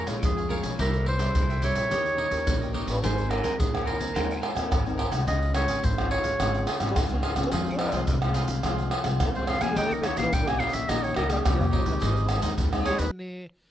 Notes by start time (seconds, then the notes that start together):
Already playing: A#2
0.06 A#1 G#3 C#4 F4 C#5 F5 G#5, pandeiro, shaker
0.23 F2 F3 G#4, pandeiro, shaker, surdo
0.37 C#5 F5 G#5, pandeiro, shaker
0.49 G#3 C#4 F4 A#4 C#5 F5 G#5, pandeiro
0.63 B1 C#5 F5 G#5, pandeiro, shaker
0.78 C2 C3 G3 C4 E4 G4 A#4 C5 E5, pandeiro, shaker, surdo
0.94 pandeiro, shaker
1.05 E4 G4 C5 E5, pandeiro
1.19 G3 C4 E4 G4 C5 E5, pandeiro, shaker
1.35 C2, pandeiro, shaker, surdo
1.49 G4 C5 E5, pandeiro, shaker
1.62 G3 C4 E4 G4 C5 C#5 E5, pandeiro, shaker
1.75 A#1 G4 C5 E5, pandeiro, shaker
1.90 D#2 D#3 C#4 D#4 G4 A#4 C#5 D#5, pandeiro, shaker, surdo
2.06 pandeiro, shaker
2.17 D#4 G4 C#5 D#5, pandeiro
2.30 D#2 C#4 G4 A#4 C#5 D#5, pandeiro, shaker
2.47 A#1 A#2, pandeiro, shaker, surdo
2.61 G4 C#5 D#5, pandeiro, shaker
2.73 C#4 D#4 G4 A#4 C#5 D#5, pandeiro
2.86 A1 G4 C#5 D#5, pandeiro, shaker
3.02 G#1 G#3 C4 D#4 A#4 C5 G#5, pandeiro, shaker, surdo
3.18 pandeiro, shaker, surdo
3.30 A#4 C5 G#5, pandeiro, tamborim
3.43 C4 D#4 A#4 C5 G#5, pandeiro, shaker, surdo
3.59 D#2 D#3 G#4, pandeiro, shaker, surdo
3.74 C4 D#4 A#4 C5 G#5, pandeiro, tamborim, shaker
3.85 A#4 C5 G#5, pandeiro
3.99 D#2 C4 D#4 A#4 C5 G#5, pandeiro, shaker, surdo
4.15 D#2 G#3 C4 D#4 A#4 C5 G#5, pandeiro, tamborim, shaker, surdo
4.31 pandeiro, shaker
4.42 A#4 C5 G#5, pandeiro, tamborim
4.55 D#2 C4 D#4 A#4 C5 G#5, pandeiro, tamborim, shaker
4.71 G#1 D#3, pandeiro, tamborim, shaker, surdo
4.85 C4 D#4 A#4 C5 G#5, pandeiro, shaker
4.98 A#4 C5 G#5, pandeiro, tamborim, surdo
5.11 C2 G#3 C#4 F4 C5 G#5, pandeiro, tamborim, shaker, surdo
5.27 C#2 C#3 F4 G#4 C#5 D#5 F5, pandeiro, shaker, surdo
5.42 pandeiro, shaker, surdo
5.54 G#3 C#4 F4 G#4 C#5 F5, pandeiro, tamborim, shaker
5.67 G#1 F4 G#4 C#5 F5, pandeiro, shaker, surdo
5.83 G#1 G#2 C5, pandeiro, shaker, surdo
5.98 G#3 C#4 F4 G#4 C#5 F5, pandeiro, tamborim, shaker
6.11 F4 G#4 C#5 F5, pandeiro
6.24 G#1 G#4 C#5 F5, pandeiro, shaker, surdo
6.40 G#1 C#3 G#3 C#4 F4 G#4 C#5 F5, pandeiro, tamborim, shaker, surdo
6.55 pandeiro, shaker
6.67 F4 G#4 C#5 F5, pandeiro, tamborim, shaker
6.80 G#1 G#3 C#4 F4 G#4 C#5 F5, pandeiro, tamborim, shaker
6.96 C#2 G#2, pandeiro, tamborim, shaker, surdo
7.11 G#3 C#4 F4 G#4 C#5 F5, pandeiro, shaker
7.22 F4 G#4 C#5 F5, pandeiro, tamborim
7.36 C#3 G#3 C4 F4 G#4 C#5 F5, pandeiro, tamborim, shaker, surdo
7.52 F2 F3 F4 G#4 C5 F5, pandeiro, shaker, surdo
7.66 pandeiro, shaker, surdo
7.79 F4 G#4 C5 F5, pandeiro, tamborim
7.92 C2 G#3 C4 F4 G#4 C5 F5, pandeiro, shaker, surdo
8.07 C2 C3, pandeiro, shaker, surdo
8.22 G#3 C4 F4 G#4 C5 F5, pandeiro, tamborim, shaker
8.34 F4 G#4 C5 F5, pandeiro, shaker
8.48 C2 G#4 C5 F5, pandeiro, shaker, surdo
8.63 C2 F3 G#3 C4 F4 G#4 C5 F5, pandeiro, tamborim, shaker, surdo
8.78 pandeiro, shaker
8.91 F4 G#4 C5 F5, pandeiro, tamborim
9.04 C2 G#3 C4 F4 G#4 C5 F5, pandeiro, tamborim, shaker
9.20 F2 C3, pandeiro, tamborim, shaker, surdo
9.34 G#3 C4 F4 G#4 C5 F5, pandeiro, shaker
9.47 F4 G#4 C5 F5, pandeiro, tamborim
9.61 F3 A#3 C#4 G4 G#4 C5 F5 G#5, pandeiro, tamborim, shaker, surdo
9.76 D#2 D#3 D#4 G4 C#5 D#5 G5, pandeiro, shaker, surdo
9.91 A#4, pandeiro, shaker, surdo
10.03 D#4 G4 C#5 D#5, pandeiro, tamborim, shaker
10.16 A#1 A#3 C#4 D#4 G4 C#5 D#5 F5, pandeiro, shaker, surdo
10.33 A#1 A#2 G5, pandeiro, shaker, surdo
10.47 A#3 C#4 G4 C#5 D#5 G#5, pandeiro, tamborim, shaker
10.59 D#4 G4 C#5 D#5 F5, pandeiro
10.72 A#1 G4 C#5 D#5 E5, pandeiro, shaker, surdo
10.88 A#1 D#3 A#3 C#4 D#4 G4 C#5 D#5, pandeiro, tamborim, shaker, surdo
11.03 C#5, pandeiro, shaker
11.16 C#2 D#4 G4 A#4 C#5 D#5, pandeiro, tamborim
11.28 A#3 C#4 G4 G#4 C#5 D#5, pandeiro, tamborim, shaker
11.45 C2 A#2 G4, pandeiro, tamborim, shaker, surdo
11.58 A#3 C#4 G4 C#5 D#5, surdo, pandeiro, shaker
11.71 A#1 D#4 G4 C#5 D#5, pandeiro, surdo
11.85 G#3 C4 D#4 G4 C#5 D#5, pandeiro, shaker, surdo
12.00 G#1 G#2 D#4 G#4 C5 D#5, pandeiro, shaker, surdo
12.17 pandeiro, shaker, surdo
12.28 D#4 G#4 C5 D#5, pandeiro, tamborim, shaker
12.41 D#2 G#3 C4 D#4 G#4 C5 D#5, pandeiro, shaker, surdo
12.58 D#2 D#3, pandeiro, shaker, surdo
12.72 G#3 C4 D#4 G#4 C5 D#5, pandeiro, tamborim, shaker
12.84 D#4 G#4 C5 C#5 D#5, pandeiro, shaker
12.97 D#2 B4 C5 D#5, pandeiro, shaker, surdo